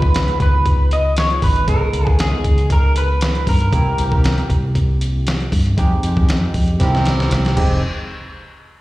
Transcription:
Already playing: C#2 G#3 B3 C#4 D#4 F4 B4
0.02 kick
0.14 C#2, snare, closed hi-hat
0.28 closed hi-hat
0.40 C#2 B4, kick, closed hi-hat
0.66 kick, closed hi-hat
0.91 D#5, closed hi-hat
1.17 C#5, snare, closed hi-hat
1.30 closed hi-hat
1.42 G#1 B4, kick, open hi-hat
1.56 closed hi-hat
1.68 C#2 G#3 B3 C#4 D#4 G#4 A#4, kick, closed hi-hat
1.93 C#2 B3 C#4 F4, closed hi-hat
2.07 kick
2.19 C#2 G#4, snare, closed hi-hat
2.44 C#2, kick, closed hi-hat
2.58 closed hi-hat
2.70 A#4, kick, closed hi-hat
2.96 B4, closed hi-hat
3.21 snare, closed hi-hat
3.35 closed hi-hat
3.47 G2 A#4, kick, open hi-hat
3.61 closed hi-hat
3.72 C2 A#3 C4 E4 G4, kick, closed hi-hat
3.98 C2 A#3 C4 G4, closed hi-hat
4.12 kick
4.24 C2, snare, closed hi-hat
4.38 closed hi-hat
4.50 C2, kick, closed hi-hat
4.75 kick, closed hi-hat
5.01 closed hi-hat
5.27 snare, closed hi-hat
5.41 closed hi-hat
5.52 G2, kick, open hi-hat
5.66 closed hi-hat
5.77 F2 G#3 C4 D#4 G4, kick, closed hi-hat
6.03 F2 G#3 D#4 G4, closed hi-hat
6.17 kick
6.28 F2, snare, closed hi-hat
6.54 F2, kick, open hi-hat
6.68 closed hi-hat
6.79 C2 A#3 C4 E4 G4 A#4, kick, snare, closed hi-hat
6.95 snare
7.05 snare, closed hi-hat
7.20 snare
7.31 C2, snare, closed hi-hat
7.45 snare, closed hi-hat
7.56 F1 G#3 C4 D#4 G4, kick, crash

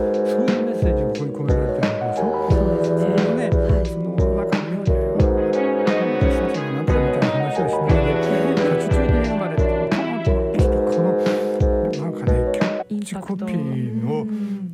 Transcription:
Already playing: G#2 G#3 D#4 F#4 A#4 B4
0.14 closed hi-hat, shaker
0.48 snare, clap, closed hi-hat
0.82 G#2, kick, shaker
1.15 closed hi-hat
1.49 B2, kick, shaker
1.69 C#5
1.82 D#5, snare, clap, closed hi-hat
2.01 F#5
2.16 D#2 G#5, closed hi-hat, shaker
2.34 B5
2.48 E2 E3 E4 F#4, kick, closed hi-hat
2.53 G4 D5
2.84 closed hi-hat, shaker
3.18 snare, clap, closed hi-hat
3.52 E2, kick, shaker
3.69 kick
3.85 closed hi-hat
4.18 F#2, kick, shaker
4.53 snare, clap, closed hi-hat
4.86 F#2, kick, closed hi-hat, shaker
5.15 G#3 D#4 F#4
5.20 G#2 A#4 B4, kick, closed hi-hat
5.37 D#3 G#3 B3 G#4
5.53 D#3 F#3 B3 C#4 F#4 C#5, closed hi-hat, shaker
5.85 D#3 F#3 B3 D#4 F#4 D#5, snare, clap, closed hi-hat
6.04 B3 B4
6.19 G#2 C#4 C#5, kick, shaker
6.54 D#3 G#3 B3 G#4, closed hi-hat
6.88 B2 D#3 G#3 B3 G#4 B4, kick, shaker
7.08 C#5
7.21 D#4 D#5, snare, clap, closed hi-hat
7.40 F#5
7.55 D#2 G#5, closed hi-hat, shaker
7.73 B5
7.87 E2 D3 E3 F#3 B3 D4 E4 F#4 D5, kick, closed hi-hat
7.93 G4 E5
8.23 C#4 C#5, closed hi-hat, shaker
8.57 B2 E3 G3 B3 E4 B4, snare, clap, closed hi-hat
8.89 E2 E3 G3 D4 G4 D5, kick, shaker
9.09 kick
9.24 closed hi-hat
9.57 F#2 D4 D5, kick, shaker
9.91 E4 E5, snare, clap, closed hi-hat
10.25 F#2, kick, closed hi-hat, shaker
10.54 G#3 D#4 F#4
10.59 G#2 A#4 B4, kick, closed hi-hat
10.92 closed hi-hat, shaker
11.26 snare, clap, closed hi-hat
11.60 G#2, kick, shaker
11.93 closed hi-hat
12.27 B2, kick, shaker
12.47 C#5
12.60 D#5, snare, clap, closed hi-hat
12.80 F#5

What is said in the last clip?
そういうメッセージがここに込められてるわけでしょ？そうですね。それをね、はい、そのなんか妙にはね、私たちのなんとかみたいな話をしないで 82年生まれってとポーンと持ってきたこの なんかねキャッチコピーの